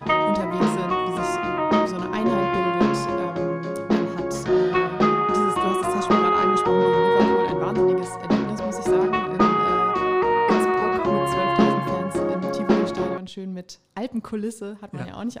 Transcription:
<<
  \new Staff \with { instrumentName = "Tonewheel organ" } { \time 4/4 \key dis \minor \tempo 4 = 109 << { <dis'' dis'''>1 | <cis'' cis'''>1 | <dis'' dis'''>1 | <cis'' cis'''>1 |
<dis'' dis'''>1 | <cis'' cis'''>1 | } \\ { ais''1 | <eis'' gis''>1 | <fis'' ais''>1~ | <fis'' ais''>1~ |
<fis'' ais''>1 | <eis'' gis''>1 | } >> }
  \new Staff \with { instrumentName = "Clean electric guitar" } { \time 4/4 \key dis \minor r4 <dis' fis' ais'>8 r4. <dis' fis' ais'>8 r8 | r4 <cis' eis' gis'>8 r4. <cis' eis' gis'>8 r8 | r4 <dis' fis' ais'>8 r4. <dis' fis' ais'>8 r8 | r4 <cis' fis' ais'>8 r4. <cis' fis' ais'>8 r8 |
r4 <dis' fis' ais'>8 r4. <dis' fis' ais'>8 r8 | r4 <cis' eis' gis'>8 r4. <cis' eis' gis'>8 r8 | }
  \new Staff \with { instrumentName = "Tenor saxophone" } { \time 4/4 \key dis \minor dis'8~ dis'32 e'32 eis'8. fis'16. fis'32 eis'8. dis'16 dis'8 eis'8~ | eis'2. r4 | r8 fis'8 gis'4 fis'8 eis'8 gis'4 | ais'2 r2 |
r8 fis'8 gis'4 fis'8 ais'8 fis'8.~ fis'32 e'32 | eis'2 r2 | }
  \new Staff \with { instrumentName = "Upright piano" } { \time 4/4 \key dis \minor r1 | r1 | r1 | r2. dis''8 cis''16 ais'16~ |
ais'16 r2. r8. | r1 | }
  \new Staff \with { instrumentName = "Upright piano" } { \time 4/4 \key dis \minor <dis fis ais dis'>16 r16 <dis fis ais dis'>16 r16 <dis fis ais dis'>16 r16 <dis fis ais dis'>16 r16 <dis fis ais dis'>16 r16 <dis fis ais dis'>16 r16 <dis fis ais dis'>16 r16 <dis fis ais dis'>16 r16 | <eis gis cis' eis'>16 r16 <eis gis cis' eis'>16 r16 <eis gis cis' eis'>16 r16 <eis gis cis' eis'>16 r16 <eis gis cis' eis'>16 r16 <eis gis cis' eis'>16 r16 <eis gis cis' eis'>16 r16 <eis gis cis' eis'>16 r16 | <fis ais dis' fis'>16 r16 <fis ais dis' fis'>16 r16 <fis ais dis' fis'>16 r16 <fis ais dis' fis'>16 r16 <fis ais dis' eis'>16 r16 <fis ais dis' fis'>16 r16 <fis ais dis' fis'>16 r16 <fis ais dis' fis'>16 r16 | <fis ais cis' fis'>16 r16 <fis ais cis' fis'>16 r16 <fis ais cis' fis'>16 r16 <fis ais cis' eis'>16 r16 <fis ais cis' fis'>16 r4. r16 |
<fis ais dis' fis'>16 r16 <fis ais dis'>16 r16 <fis ais dis' fis'>16 r16 <fis ais dis' fis'>16 r16 <fis ais dis' fis'>16 r16 <fis ais dis' fis'>16 r16 <fis ais dis' fis'>16 r16 <fis ais dis' fis'>16 r16 | <eis gis cis' eis'>16 r16 <eis gis cis' eis'>16 r16 <eis gis cis' dis'>16 r16 <eis gis cis' eis'>16 r16 <eis gis cis' dis'>16 r16 <eis gis cis' eis'>16 r16 <eis gis cis' dis'>16 r16 <eis gis cis' eis'>16 r16 | }
  \new Staff \with { instrumentName = "Fingered electric bass" } { \clef bass \time 4/4 \key dis \minor dis,8 ais,,8 dis8 ais,,8 ais,,8 fis,,8 ais,,8 b,,8 | cis,8 gis,,8 cis8 r8 eis,,8. gis,,16 r16 ais,,16 b,,16 cis,16 | dis,8. dis,16 dis8 ais,,4 ais,,4 eis,,8 | fis,,8. fis,,16 fis,8 cis,4 ais,,8 cis,8 fis,8 |
dis,8. dis,16 dis8 ais,,4 ais,,4 b,,8 | cis,8. cis,16 cis8 gis,,4 eis,,8 r16 gis,,16 fis,,16 eis,,16 | }
  \new DrumStaff \with { instrumentName = "Drums" } \drummode { \time 4/4 <hh bd>16 hh16 <hh bd>8 <hh sn>8 <hh bd>8 <hh bd>8 <hh bd>8 <hh sn>8 hh16 sn16 | <hh bd>16 sn16 <hh bd>8 <hh sn>8 <hh bd>8 <hh bd>8 hh16 hh16 <hh sn>8 <hh bd>16 sn16 | <cymc bd>16 hh16 <hh bd>8 <hh sn>8 <hh bd>8 <hh bd>8 <hh bd>16 hh16 <hh sn>8 <hh sn>8 | <hh bd>16 <hh sn>16 <hh bd>8 <hh sn>8 <hh bd>8 <hh bd>8 hh8 <hh sn>8 <hh bd sn>8 |
<hh bd>16 sn16 <hh bd>8 <hh sn>8 <hh bd>8 <hh bd>8 <hh bd>8 <hh sn>8 hh16 sn16 | <hh bd>8 <hh bd>8 <hh sn>8 <hh bd>8 <hh bd>8 hh8 <hh sn>8 <hh bd sn>8 | }
>>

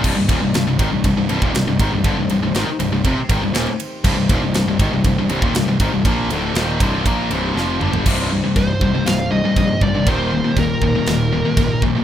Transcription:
<<
  \new Staff \with { instrumentName = "Lead electric guitar" } { \time 4/4 \key c \minor \tempo 4 = 120 r1 | r1 | r1 | r1 |
r4 c''4 f''8 ees''4 d''8 | c''4 bes'2~ bes'8 r8 | }
  \new Staff \with { instrumentName = "String section" } { \time 4/4 \key c \minor << { <c' c''>1~ | <c' c''>1~ | <c' c''>1~ | <c' c''>1 |
<c' c''>1 | <bes bes'>1 | } \\ { <ees g'>1~ | <ees g'>1~ | <ees g'>1~ | <ees g'>1 |
<ees g'>1~ | <ees g'>1 | } >> }
  \new Staff \with { instrumentName = "Distorted electric guitar" } { \clef bass \time 4/4 \key c \minor <c, g,>16 <c, g,>16 <ees, bes,>16 <c, g,>16 <c, g,>16 <c, g,>16 <aes, ees>16 <c, g,>16 <c, g,>16 <c, g,>16 <c, g,>16 <ees, bes,>16 <c, g,>16 <c, g,>16 <aes, ees>16 <c, g,>16 | <g, d>16 <c, g,>16 <c, g,>16 <c, g,>16 <aes, ees>16 r16 <c, g,>16 <c, g,>16 <f, c>16 r16 <aes, ees>16 <c, g,>16 <ees, bes,>16 r8. | <c, g,>16 <c, g,>16 <ees, bes,>16 <c, g,>16 <c, g,>16 <c, g,>16 <aes, ees>16 <c, g,>16 <c, g,>16 <c, g,>16 <c, g,>16 <ees, bes,>16 <c, g,>16 <c, g,>16 <aes, ees>16 <c, g,>16 | <bes, f bes>8 <d, a, d>8 <ees, bes, ees>8 <c, g, c>8 <bes, f bes>8 <c, g, c>8 <f, c f>8 <g, d g>8 |
<c, g, c>8 <c, g,>16 <c, g,>16 <c, g,>8 <c, g,>16 <c, g,>16 <c, g,>8 <c, g,>16 <c, g,>16 <c, g,>8 <c, g,>16 <c, g,>16 | <ees, bes, ees>8 <ees, bes,>16 <ees, bes,>16 <ees, bes,>8 <ees, bes,>16 <ees, bes,>16 <ees, bes,>8 <ees, bes,>16 <ees, bes,>16 <ees, bes,>8 <ees, bes,>16 <ees, bes,>16 | }
  \new Staff \with { instrumentName = "Distorted electric guitar" } { \clef bass \time 4/4 \key c \minor <c, g,>16 <c, g,>16 <ees, bes,>16 <c, g,>16 <c, g,>16 <c, g,>16 <aes, ees>16 <c, g,>16 <c, g,>16 <c, g,>16 <c, g,>16 <ees, bes,>16 <c, g,>16 <c, g,>16 <aes, ees>16 <c, g,>16 | <g, d>16 <c, g,>16 <c, g,>16 <c, g,>16 <aes, ees>16 r16 <c, g,>16 <c, g,>16 <f, c>16 r16 <aes, ees>16 <c, g,>16 <ees, bes,>16 r8. | <c, g,>16 <c, g,>16 <ees, bes,>16 <c, g,>16 <c, g,>16 <c, g,>16 <aes, ees>16 <c, g,>16 <c, g,>16 <c, g,>16 <c, g,>16 <ees, bes,>16 <c, g,>16 <c, g,>16 <aes, ees>16 <c, g,>16 | <bes, f bes>8 <d, a, d>8 <ees, bes, ees>8 <c, g, c>8 <bes, f bes>8 <c, g, c>8 <f, c f>8 <g, d g>8 |
<c, g, c>8 <c, g,>16 <c, g,>16 <c, g,>8 <c, g,>16 <c, g,>16 <c, g,>8 <c, g,>16 <c, g,>16 <c, g,>8 <c, g,>16 <c, g,>16 | <ees, bes, ees>8 <ees, bes,>16 <ees, bes,>16 <ees, bes,>8 <ees, bes,>16 <ees, bes,>16 <ees, bes,>8 <ees, bes,>16 <ees, bes,>16 <ees, bes,>8 <ees, bes,>16 <ees, bes,>16 | }
  \new Staff \with { instrumentName = "Picked electric bass" } { \clef bass \time 4/4 \key c \minor c,,16 c,,16 ees,,16 c,,16 c,,16 c,,16 aes,,16 c,,16 c,,16 c,,16 c,,16 ees,,16 c,,16 c,,16 aes,,16 c,,16 | g,,16 c,,16 c,,16 c,,16 aes,,16 r16 c,,16 c,,16 f,,16 r16 aes,,16 c,,16 ees,,16 r8. | c,,16 c,,16 ees,,16 c,,16 c,,16 c,,16 aes,,16 c,,16 c,,16 c,,16 c,,16 ees,,16 c,,16 c,,16 aes,,16 c,,16 | bes,,8 d,,8 ees,,8 c,,8 bes,,8 c,,8 f,,8 g,,8 |
c,,4 c,,8 c,,8 c,,4 bes,,8 g,,8 | ees,,4 ees,,8 ees,,8 ees,,4 c,,8 bes,,8 | }
  \new DrumStaff \with { instrumentName = "Drums" } \drummode { \time 4/4 <cymc bd>8 <bd cymr>8 <cymr sn>8 <bd cymr>8 <bd cymr>8 cymr16 bd16 <cymr sn>8 <bd cymr>8 | <bd cymr>8 cymr8 <cymr sn>8 cymr8 <bd cymr>8 <bd cymr>8 <cymr sn>8 cymr8 | <cymc bd>8 <bd cymr>8 <cymr sn>8 <bd cymr>8 <bd cymr>8 cymr16 bd16 <cymr sn>8 <bd cymr>8 | <bd cymr>8 cymr8 <cymr sn>8 <bd cymr>8 <bd cymr>8 cymr8 sn8 toml16 tomfh16 |
<cymc bd>4 <cymc bd>8 bd8 <cymc sn>4 <cymc bd>8 bd8 | <cymc bd>4 <cymc bd>8 bd8 <cymc sn>4 <cymc bd>8 bd8 | }
>>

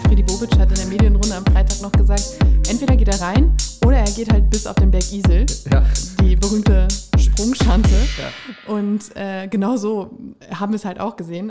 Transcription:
<<
  \new Staff \with { instrumentName = "Analog synth pad" } { \time 4/4 \key c \dorian \tempo 4 = 127 << { <g' d''>1 | <ees' c''>1 | r1 | r1 |
r1 | r1 | } \\ { bes1~ | bes1 | r1 | r1 |
r1 | r1 | } >> }
  \new DrumStaff \with { instrumentName = "Drums" } \drummode { \time 4/4 bd8 hho8 bd8 hho8 bd8 hho8 bd8 hho8 | bd8 hho8 bd8 hho8 bd8 hho8 bd8 hho8 | bd8 hho8 bd8 hho8 bd8 hho8 bd8 hho8 | bd8 hho8 bd8 hho8 bd8 hho8 bd8 hho8 |
<bd sn>8 <cymc bd>8 r4 r4 r4 | r4 r4 r4 r4 | }
>>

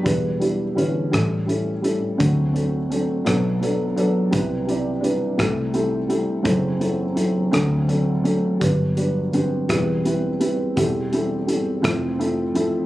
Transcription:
<<
  \new Staff \with { instrumentName = "Felt piano" } { \time 6/8 \key a \dorian \tempo 4. = 56 << { <g d' e' b'>8 <g d' e' g'>8 <d g e' b'>8 <g cis' e' a'>8 <g cis' e' a'>8 <g cis' e' a'>8 | <fis c' d' a'>8 <fis c' d' a'>8 <fis c' d' a'>8 <fis b d' a'>8 <fis b d' a'>8 <fis b d' a'>8 | <g c' e' b'>8 <g c' e' d''>8 <g b e' b'>8 <g c' e' a'>8 <g c' e' a'>8 <g c' e' a'>8 | <fis c' e' a'>8 <fis c' e' a'>8 <fis c' e' a'>8 <fis c' d' a'>8 <fis c' d' a'>8 <fis c' d' a'>8 |
<g d' fis' b'>8 <g d' fis' b'>8 <d d' fis' b'>8 <g c' e' b'>8 <g c' e' b'>8 <g c' e' b'>8 | <g c' e' a'>8 <g c' e' a'>8 <g c' e' a'>8 <f c' e' a'>8 <f c' e' a'>8 <f c' e' a'>8 | } \\ { r4 cis'4. r8 | fis'4 r2 | r4 d'8 r4. | r2. |
r4 c'4. r8 | g'4 r2 | } >> }
  \new Staff \with { instrumentName = "Felt piano" } { \clef bass \time 6/8 \key a \dorian << { <g b>4 <e g>4. r8 | a4. r4. | <g b>4. <g a>4. | r2. |
<fis b>4 g4. r8 | r2. | } \\ { <e, e>4. <a,, a,>4. | <d, d>4. <b,, b,>4. | <c, c>4. <c, c>4. | <fis,, fis,>4. <d, d>4. |
<g,, g,>4. <e, e>4. | <e, e>4. <f,, f,>4. | } >> }
  \new Staff \with { instrumentName = "Fingered electric bass" } { \clef bass \time 6/8 \key a \dorian e,,4. a,,4. | d,4. b,,4. | c,4. c,4. | fis,,4. d,4. |
g,,4. e,,4. | e,,4. f,,4. | }
  \new DrumStaff \with { instrumentName = "Drums" } \drummode { \time 6/8 <hh bd>8 hh8 hh8 <hh bd ss>8 hh8 hh8 | <hh bd>8 hh8 hh8 <hh bd ss>8 hh8 hh8 | <hh bd>8 hh8 hh8 <hh bd ss>8 hh8 hh8 | <hh bd>8 hh8 hh8 <hh ss>8 hh8 hh8 |
<hh bd>8 hh8 hh8 <hh bd ss>8 hh8 hh8 | <hh bd>8 hh8 hh8 <hh bd ss>8 hh8 hh8 | }
>>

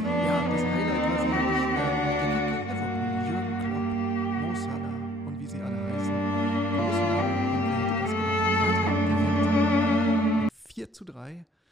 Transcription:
<<
  \new Staff \with { instrumentName = "Cello" } { \time 3/4 \key g \minor \tempo 4 = 70 r8 ees'4 g'8 fis'4 | fis'4 g'4. r8 | r8 d'4 f'8 g'4 | a'4 d'2 | }
  \new Staff \with { instrumentName = "Cello" } { \time 3/4 \key g \minor b4 c'4 d'4 | bes2~ bes8. r16 | bes2. | a2. | }
  \new Staff \with { instrumentName = "Cello" } { \time 3/4 \key g \minor d'8 b8 c'4 d'8 a8 | bes2~ bes8 r8 | g4 bes8 d'8 c'8 bes8 | a8 fis8 a4 bes8 a8 | }
  \new Staff \with { instrumentName = "Cello" } { \clef bass \time 3/4 \key g \minor f,4 ees,4 d,4 | g,2~ g,8. r16 | g,2. | fis,2. | }
>>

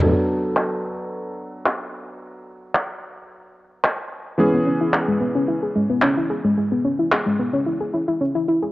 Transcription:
<<
  \new Staff \with { instrumentName = "Synth arpeggio sound" } { \time 4/4 \key b \dorian \tempo 4 = 110 r1 | r1 | gis16 b16 cis'16 e'16 gis'16 gis16 b16 cis'16 e'16 gis'16 gis16 b16 cis'16 e'16 gis'16 gis16 | gis16 b16 cis'16 e'16 gis'16 gis16 b16 cis'16 e'16 gis'16 e'16 e'16 cis'16 e'16 e'16 gis'16 | }
  \new Staff \with { instrumentName = "Electric grand piano" } { \time 4/4 \key b \dorian <fis b d' a'>1~ | <fis b d' a'>1 | <e b cis' gis'>1~ | <e b cis' gis'>2. r4 | }
  \new DrumStaff \with { instrumentName = "Drums" } \drummode { \time 4/4 r4 hc4 r4 hc4 | r4 hc4 r4 hc4 | r4 hc4 r4 hc4 | r4 hc4 r4 r4 | }
>>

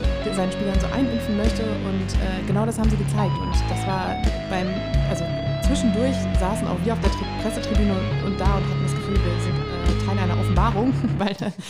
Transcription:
<<
  \new Staff \with { instrumentName = "Lead electric guitar" } { \time 4/4 \key cis \minor \tempo 4 = 86 cis''16 e''16 cis''2 r4. | r8 b''8 gis''16 fis''16 gis''16 fis''16 e''8 e''4.~ | e''4. r8 b''16 gis''16 e''16 cis''16 e''16 cis''16 gis'8 | gis'2. r4 | }
  \new Staff \with { instrumentName = "Distorted electric guitar" } { \clef bass \time 4/4 \key cis \minor fis,4 e,4 g,4 gis,8 cis,8 | cis,8. cis,16 a,8 cis,8 gis,4 cis,16 cis,16 cis,16 cis,16 | fis,4 e,4 g,4 gis,8 cis,8 | cis,8. cis,16 a,8 cis,8 gis,4 cis,16 cis,16 cis,16 cis,16 | }
  \new Staff \with { instrumentName = "Distorted electric guitar" } { \clef bass \time 4/4 \key cis \minor fis,4 e,4 g,4 gis,8 cis,8 | cis,8. cis,16 a,8 cis,8 gis,4 cis,16 cis,16 cis,16 cis,16 | fis,4 e,4 g,4 gis,8 cis,8 | cis,8. cis,16 a,8 cis,8 gis,4 cis,16 cis,16 cis,16 cis,16 | }
  \new Staff \with { instrumentName = "Picked electric bass" } { \clef bass \time 4/4 \key cis \minor fis,,4 e,,4 g,,4 gis,,8 cis,,8 | cis,,8. cis,,16 a,,8 cis,,8 gis,,4 cis,,16 cis,,16 cis,,16 cis,,16 | fis,,4 e,,4 g,,4 gis,,8 cis,,8 | cis,,8. cis,,16 a,,8 cis,,8 gis,,4 cis,,16 cis,,16 cis,,16 cis,,16 | }
  \new DrumStaff \with { instrumentName = "Drums" } \drummode { \time 4/4 <cymc bd>4 <cymc bd>4 <cymc bd sn>8. sn16 <cymc bd>4 | <cymc bd>4 <cymc bd>4 <cymc bd sn>4 <cymc bd>4 | <cymc bd>4 <cymc bd>4 <cymc bd sn>8. sn16 <cymc bd>4 | <cymc bd>4 <cymc bd>4 <cymc bd sn>4 <cymc bd>4 | }
>>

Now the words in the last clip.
seinen Spielern so einimpfen möchte. Und äh, genau das haben sie gezeigt. Und das war beim, also zwischendurch saßen auch wir auf der Tri Pressetribüne und da und hatten das Gefühl, wir sind äh, Teil einer Offenbarung, weil da